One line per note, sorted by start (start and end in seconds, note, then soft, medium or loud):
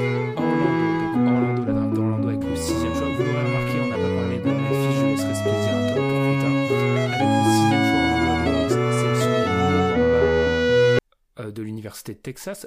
0.00 0.35 B2 medium
0.00 0.11 F#4 medium
0.00 0.21 G#4 medium
0.00 0.16 B4 medium
0.15 0.38 A4 medium
0.37 1.11 E3 medium
0.37 0.55 B3 medium
0.37 1.16 E4 medium
0.37 1.37 G#4 medium
0.64 0.98 F#4 medium
1.15 1.64 B2 medium
1.15 1.66 B3 medium
1.15 1.32 B3 medium
1.41 1.58 F#4 medium
1.67 2.39 A2 medium
1.67 1.83 C#4 medium
1.92 2.08 E4 medium
2.17 2.51 C#4 medium
2.43 3.15 E2 medium
2.43 2.70 B4 medium
2.68 2.85 E4 medium
2.68 3.22 C#5 medium
2.94 3.10 C#4 medium
3.19 3.90 B2 medium
3.19 3.52 F#4 medium
3.19 3.44 D5 medium
3.45 3.97 C#5 medium
3.69 3.85 B3 medium
3.94 4.42 F#2 medium
3.94 4.27 A4 medium
3.94 4.32 B4 medium
4.45 5.16 C#3 medium
4.45 4.61 C#4 medium
4.45 4.51 C#5 medium
4.50 4.60 D5 medium
4.58 5.20 C#5 medium
4.70 4.86 G#4 medium
4.95 5.28 C#4 medium
5.19 5.91 G#2 medium
5.19 5.98 E5 medium
5.45 5.62 G#4 medium
5.71 5.87 B3 medium
5.96 6.66 C#3 medium
5.96 6.28 G#4 medium
5.96 6.98 C#5 medium
6.45 6.61 C#4 medium
6.70 7.17 B2 medium
6.70 7.03 G#4 medium
6.96 7.08 E5 medium
7.09 7.22 F#5 medium
7.19 7.91 A2 medium
7.19 7.36 C#4 medium
7.19 8.47 E4 medium
7.19 7.73 G#5 loud
7.46 7.62 E4 medium
7.71 8.03 C#4 medium
7.71 8.47 F#5 loud
7.96 8.67 E2 medium
8.21 8.37 E4 medium
8.45 8.62 C#4 medium
8.45 8.72 G#4 medium
8.45 8.71 E5 medium
8.70 9.42 B2 medium
8.70 9.03 F#4 medium
8.70 9.97 A4 medium
8.70 9.22 D5 medium
9.21 9.37 B3 medium
9.21 9.48 E5 medium
9.46 9.94 F#2 medium
9.46 9.79 A4 medium
9.46 9.84 F#5 medium
9.96 10.68 E2 medium
9.96 10.13 B3 medium
9.96 10.99 B4 loud
10.21 10.38 G#4 medium
10.46 10.80 B3 medium
10.72 10.99 B2 medium
10.72 10.98 B4 medium